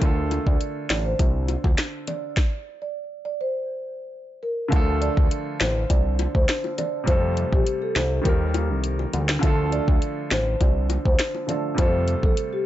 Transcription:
Already playing: grand piano D3
0.00 analog synth bass D2, grand piano A3 F4, kick, closed hi-hat, high bongo
0.05 grand piano A4
0.31 closed hi-hat, high bongo
0.47 analog synth bass D2, marimba D5, kick
0.61 closed hi-hat
0.90 analog synth bass A1, marimba D5, snare, closed hi-hat
1.06 marimba C5
1.19 analog synth bass C2, kick, closed hi-hat, high bongo
1.48 closed hi-hat, high bongo
1.64 analog synth bass D2, kick, high bongo
1.78 snare, closed hi-hat
2.07 marimba D5, closed hi-hat, low bongo
2.37 kick, snare
2.82 marimba D5
3.25 marimba D5
3.41 marimba C5
4.43 marimba A#4
4.68 analog synth bass D2, grand piano D3 F3 A3, kick, closed hi-hat
4.73 grand piano F4 A4, high bongo
5.02 marimba D5, closed hi-hat
5.17 analog synth bass D2, kick
5.31 closed hi-hat
5.60 analog synth bass A1, marimba C5, snare, closed hi-hat, high bongo, low bongo
5.90 analog synth bass C2, marimba D5, kick, closed hi-hat, high bongo
6.19 closed hi-hat, high bongo
6.35 analog synth bass D2, marimba C5, kick
6.48 snare, closed hi-hat
6.64 high bongo
6.78 marimba D5, closed hi-hat, low bongo
7.04 analog synth bass F2, grand piano C3 G3 A3, marimba C5, kick, closed hi-hat
7.08 grand piano F4 A4, high bongo
7.37 closed hi-hat
7.52 analog synth bass A#1, marimba G4, kick
7.67 closed hi-hat
7.82 marimba A4
7.96 analog synth bass C2, marimba C5, snare, closed hi-hat, high bongo, low bongo
8.21 analog synth bass D#2, grand piano D#3 G3 A#3, marimba A#4, kick, closed hi-hat, high bongo
8.27 grand piano G4 A#4
8.54 closed hi-hat, high bongo
8.70 analog synth bass C2
8.84 closed hi-hat
8.99 high bongo
9.13 analog synth bass D2, closed hi-hat, low bongo
9.29 snare
9.39 analog synth bass D2, grand piano D3 F3 A3, kick, closed hi-hat
9.43 grand piano F4 A4, high bongo
9.72 marimba D5, closed hi-hat
9.88 analog synth bass D2, kick
10.02 closed hi-hat
10.31 analog synth bass A1, marimba C5, snare, closed hi-hat, high bongo, low bongo
10.61 analog synth bass C2, marimba D5, kick, closed hi-hat, high bongo
10.90 closed hi-hat, high bongo
11.05 analog synth bass D2, marimba C5, kick
11.19 snare, closed hi-hat
11.35 high bongo
11.47 grand piano D3 F3 A3 F4 A4, marimba D5, closed hi-hat, low bongo
11.74 analog synth bass F2, grand piano C3 G3 A3, marimba C5, kick, closed hi-hat
11.79 grand piano F4 A4, high bongo
12.08 closed hi-hat
12.23 analog synth bass A#1, marimba A4, kick
12.37 closed hi-hat
12.53 marimba G4

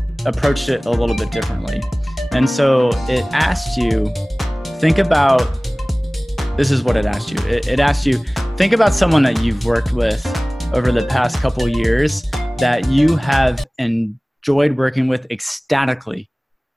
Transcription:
Already playing: synth stab A#3 C4 D4 G4
0.09 high conga
0.19 analog synth bass A#2, open hi-hat
0.33 analog synth bass A#1, closed hi-hat, low conga
0.43 synth stab A#3 C4 D4 F4, synth pluck F5, kick, clap, closed hi-hat
0.68 open hi-hat, high conga
0.83 closed hi-hat
0.92 analog synth bass A#1, synth stab A#3 C4 D4 G4, kick, closed hi-hat
1.08 synth pluck G5
1.18 analog synth bass A#2, kick, open hi-hat, high woodblock
1.32 synth pluck F5, closed hi-hat, high conga
1.43 analog synth bass F2, kick, clap, closed hi-hat
1.68 analog synth bass G1, synth pluck D5, open hi-hat
1.82 analog synth bass A#1, closed hi-hat, high woodblock
1.92 kick, closed hi-hat
2.07 high conga, high woodblock
2.17 analog synth bass A#1, synth pluck D5, open hi-hat
2.31 analog synth bass A#1, synth stab A#3 C4 D4 C5, closed hi-hat, low conga
2.41 synth stab A#3 C4 D4 A#4
2.91 analog synth bass G1, synth stab G3 A#3 D4 F4, vibraphone G5, kick, closed hi-hat, crash, tambourine
3.06 closed hi-hat
3.16 analog synth bass G2, vibraphone F5, open hi-hat, tambourine, high woodblock
3.31 closed hi-hat, tambourine, high conga
3.41 analog synth bass D2, kick, clap, closed hi-hat, tambourine
3.56 closed hi-hat, tambourine
3.66 analog synth bass F1, vibraphone F5, open hi-hat, tambourine, low conga
3.80 analog synth bass G1, closed hi-hat, tambourine, high woodblock
3.91 vibraphone D5, kick, closed hi-hat, tambourine
4.05 tambourine, high conga
4.15 analog synth bass G2, vibraphone C5, open hi-hat, tambourine
4.30 analog synth bass G1, closed hi-hat, tambourine
4.40 synth stab G3 A#3 D4 F4, kick, clap, closed hi-hat, tambourine
4.65 vibraphone D5, open hi-hat, tambourine, high conga
4.80 closed hi-hat, tambourine
4.89 analog synth bass G1, synth stab G3 A#3 D4 F4, vibraphone D5, kick, closed hi-hat, tambourine
5.04 closed hi-hat
5.14 analog synth bass G2, vibraphone A#4, open hi-hat, tambourine, high woodblock
5.29 closed hi-hat, tambourine, high conga
5.39 analog synth bass D2, kick, clap, closed hi-hat, tambourine
5.54 closed hi-hat, tambourine
5.64 analog synth bass F1, vibraphone C5, open hi-hat, tambourine, low conga
5.79 analog synth bass G1, closed hi-hat, tambourine, high woodblock
5.89 kick, closed hi-hat, tambourine
6.03 tambourine, high conga
6.14 analog synth bass G1, vibraphone A#4, open hi-hat, tambourine
6.28 analog synth bass G1, closed hi-hat, tambourine
6.38 synth stab G3 A#3 D4 F4, kick, clap, closed hi-hat, tambourine
6.53 analog synth bass D2
6.63 analog synth bass G2, open hi-hat, tambourine, high conga
6.78 closed hi-hat, tambourine
6.87 analog synth bass A#1, synth stab A#3 C4 D4 G4, kick, closed hi-hat, tambourine
7.03 closed hi-hat
7.13 analog synth bass A#2, open hi-hat, tambourine, high woodblock
7.27 closed hi-hat, tambourine, high conga
7.38 analog synth bass F2, kick, clap, closed hi-hat, tambourine
7.53 closed hi-hat, tambourine
7.63 analog synth bass G1, open hi-hat, tambourine, low conga
7.77 analog synth bass A#1, closed hi-hat, tambourine, high woodblock
7.87 kick, closed hi-hat, tambourine
8.02 tambourine, high conga
8.12 analog synth bass A#2, open hi-hat, tambourine
8.27 analog synth bass A#1, closed hi-hat, tambourine
8.37 synth stab A#3 C4 D4 F4, kick, clap, closed hi-hat, tambourine
8.61 open hi-hat, tambourine, high conga
8.76 closed hi-hat, tambourine
8.86 analog synth bass A#1, synth stab A#3 C4 D4 G4, kick, closed hi-hat, tambourine
9.01 closed hi-hat
9.11 analog synth bass A#2, open hi-hat, tambourine, high woodblock
9.26 closed hi-hat, tambourine, high conga
9.36 analog synth bass F2, kick, clap, closed hi-hat, tambourine
9.51 closed hi-hat, tambourine
9.61 analog synth bass G1, open hi-hat, tambourine, low conga
9.75 analog synth bass A#1, closed hi-hat, tambourine, high woodblock
9.86 kick, closed hi-hat, tambourine
10.00 closed hi-hat, tambourine, high conga
10.10 analog synth bass G1, open hi-hat, tambourine
10.25 analog synth bass F2, synth stab A#3 C4 D4 C5, closed hi-hat, tambourine
10.35 synth stab A#3 C4 D4 A#4, kick, clap, closed hi-hat, tambourine
10.50 closed hi-hat
10.60 analog synth bass A#1, open hi-hat, tambourine, high conga
10.75 closed hi-hat, tambourine
10.84 analog synth bass G1, synth stab G3 A#3 D4 F4, kick, closed hi-hat, tambourine
11.00 synth pluck C5, closed hi-hat
11.10 analog synth bass G2, open hi-hat, tambourine, high woodblock
11.24 closed hi-hat, tambourine, high conga
11.35 analog synth bass D2, kick, clap, closed hi-hat, tambourine
11.49 closed hi-hat, tambourine
11.59 analog synth bass F1, synth pluck D5, open hi-hat, tambourine, low conga
11.74 analog synth bass G1, closed hi-hat, tambourine, high woodblock
11.84 kick, closed hi-hat, tambourine
11.99 tambourine, high conga
12.09 analog synth bass G2, open hi-hat, tambourine
12.24 analog synth bass G1, closed hi-hat, tambourine
12.33 synth stab G3 A#3 D4 F4, synth pluck F5, kick, clap, closed hi-hat, tambourine
12.59 synth pluck F5, open hi-hat, tambourine, high conga
12.73 closed hi-hat, tambourine
12.82 analog synth bass G1, synth stab G3 A#3 D4 F4, kick, closed hi-hat, tambourine
12.98 synth pluck D5, closed hi-hat
13.08 analog synth bass G2, open hi-hat, tambourine, high woodblock
13.23 closed hi-hat, tambourine, high conga
13.33 analog synth bass D2, kick, clap, closed hi-hat, tambourine
13.47 closed hi-hat, tambourine
13.58 analog synth bass F1, synth pluck D5, open hi-hat, tambourine, low conga

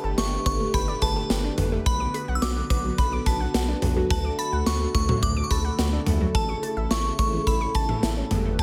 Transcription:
Already playing: analog synth pad D3 A3 G4 B4, synth bell A5, downlifter
0.04 analog synth bass G1, synth pluck A4
0.18 analog synth bass G1, synth pluck G4, synth bell C#6, snare, closed hi-hat
0.46 analog synth bass G1, synth pluck B3, synth bell C#6, kick, closed hi-hat
0.60 synth pluck A3
0.74 analog synth bass G1, synth pluck G5, synth bell B5, kick, closed hi-hat
0.88 synth pluck D5
1.02 analog synth bass G1, synth pluck B4, synth bell A5, kick, closed hi-hat, cowbell
1.16 synth pluck A4
1.30 analog synth bass G1, synth pluck G4, snare, closed hi-hat
1.44 synth pluck D4
1.58 analog synth bass G1, synth pluck B3, closed hi-hat, mid tom
1.72 synth pluck A3
1.86 analog synth bass B1, analog synth pad D3 B3 F#4, synth bell B5, synth pluck F#6, kick, closed hi-hat
2.00 synth pluck D6
2.14 synth pluck B5, closed hi-hat, cowbell
2.28 analog synth bass B1, synth pluck F#5
2.35 synth bell E6
2.42 analog synth bass B1, synth pluck F#4, synth bell D6, snare, closed hi-hat
2.70 analog synth bass B1, synth pluck B3, synth bell D6, kick, closed hi-hat
2.84 synth pluck F#3
2.98 analog synth bass B1, synth bell B5, synth pluck F#6, kick, closed hi-hat
3.12 synth pluck D6
3.26 analog synth bass B1, synth bell A5, synth pluck B5, kick, closed hi-hat
3.40 synth pluck F#5
3.54 analog synth bass B1, synth pluck F#4, snare, closed hi-hat
3.68 synth pluck D4
3.82 analog synth bass B1, synth pluck B3, closed hi-hat, mid tom, cowbell
3.97 synth pluck F#3
4.10 analog synth bass D2, analog synth pad A3 A4, synth bell A5, synth pluck F#6, kick, closed hi-hat
4.25 synth pluck D6
4.39 synth pluck A5, synth bell B5, closed hi-hat
4.53 analog synth bass D2, synth pluck F#5
4.66 analog synth bass D2, synth pluck F#4, synth bell C#6, snare, closed hi-hat
4.95 analog synth bass D2, synth pluck A3, synth bell C#6, kick, closed hi-hat
5.09 synth pluck F#3, mid tom
5.23 analog synth bass D2, synth bell D6, synth pluck F#6, kick, closed hi-hat
5.37 synth pluck D6
5.44 synth bell C#6
5.50 analog synth bass D2, synth pluck A5, synth bell B5, kick, closed hi-hat, cowbell
5.65 synth pluck F#5
5.79 analog synth bass D2, synth pluck F#4, snare, closed hi-hat
5.93 synth pluck D4
6.06 analog synth bass D2, synth pluck A3, closed hi-hat, mid tom
6.21 synth pluck F#3
6.35 analog synth bass A1, analog synth pad C#3 E4, synth bell A5, synth pluck E6, kick, closed hi-hat
6.49 synth pluck C#6
6.63 synth pluck A5, closed hi-hat, cowbell
6.77 analog synth bass A1, synth pluck E5
6.91 analog synth bass A1, synth pluck E4, synth bell C#6, snare, closed hi-hat
7.19 analog synth bass A1, synth pluck A3, synth bell C#6, kick, closed hi-hat
7.33 synth pluck E3
7.47 analog synth bass A1, synth bell B5, synth pluck E6, kick, closed hi-hat
7.61 synth pluck C#6
7.75 analog synth bass A1, synth pluck A5, synth bell A5, kick, closed hi-hat
7.89 synth pluck E5, mid tom
8.03 analog synth bass A1, synth pluck E4, snare, closed hi-hat
8.17 synth pluck C#4
8.31 analog synth bass G1, analog synth pad D3 G4 B4, synth pluck B3, closed hi-hat, mid tom
8.45 synth pluck A3
8.59 synth pluck G5, synth bell A5, kick, closed hi-hat

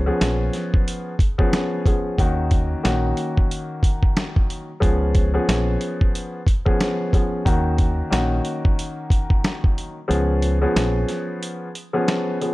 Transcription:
0.06 grand piano F3 B3 C#4 G#4
0.21 fingered electric bass A#1, snare, closed hi-hat
0.53 snare, closed hi-hat
0.74 kick
0.88 closed hi-hat
1.19 kick, closed hi-hat
1.38 grand piano F3 B3 C#4 G#4, kick
1.53 snare, closed hi-hat
1.86 grand piano F3 B3 C#4 G#4, kick, closed hi-hat
2.18 fingered electric bass D#2, grand piano D#3 A#3 C#4 F#4, kick, closed hi-hat
2.51 kick, closed hi-hat
2.83 fingered electric bass A#1, grand piano D#3 A#3 C#4 F#4, snare, closed hi-hat
3.17 closed hi-hat
3.37 kick
3.51 closed hi-hat
3.83 kick, closed hi-hat
4.03 kick
4.17 snare, closed hi-hat
4.36 kick
4.50 closed hi-hat
4.80 fingered electric bass C#2, grand piano F3 B3 C#4 G#4, kick, closed hi-hat
5.15 kick, closed hi-hat
5.34 grand piano F3 B3 C#4 G#4
5.48 fingered electric bass A#1, snare, closed hi-hat
5.81 closed hi-hat
6.01 kick
6.15 closed hi-hat
6.47 kick, closed hi-hat
6.66 grand piano F3 B3 C#4 G#4, kick
6.80 snare, closed hi-hat
7.13 grand piano F3 B3 C#4 G#4, kick, closed hi-hat
7.45 fingered electric bass D#2, grand piano D#3 A#3 C#4 F#4, kick, closed hi-hat
7.78 kick, closed hi-hat
8.10 fingered electric bass A#1, grand piano D#3 A#3 C#4 F#4, snare, closed hi-hat
8.45 closed hi-hat
8.65 kick
8.79 closed hi-hat
9.10 kick, closed hi-hat
9.30 kick
9.44 snare, closed hi-hat
9.64 kick
9.78 closed hi-hat
10.08 fingered electric bass C#2, grand piano F3 B3 C#4 G#4, closed hi-hat
10.42 closed hi-hat
10.61 grand piano F3 B3 C#4 G#4
10.76 fingered electric bass A#1, snare, closed hi-hat
11.09 snare, closed hi-hat
11.43 closed hi-hat
11.75 closed hi-hat
11.93 grand piano F3 B3 C#4 G#4
12.08 snare, closed hi-hat
12.41 grand piano F3 B3 C#4 G#4, closed hi-hat

